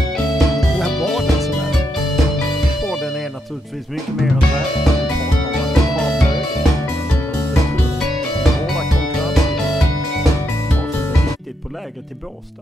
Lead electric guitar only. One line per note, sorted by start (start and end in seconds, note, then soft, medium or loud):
0.00 0.13 F#5 medium
0.16 0.84 E5 medium
0.84 1.72 D5 medium
1.73 1.79 C#5 medium
1.95 2.37 D5 medium
2.39 3.25 D5 medium
4.43 4.64 C#5 medium
4.65 4.85 D5 medium
4.88 5.10 D5 medium
5.11 5.56 F#5 loud
5.56 5.77 D5 medium
5.77 5.98 E5 loud
6.00 6.23 E5 medium
6.23 6.64 D5 medium
8.01 8.22 C#5 medium
8.25 8.46 D5 medium
8.47 8.53 D5 medium
8.69 9.15 F#5 loud
9.14 9.36 D5 medium
9.37 9.57 D5 medium
9.59 9.81 E5 medium
9.82 10.23 F#5 medium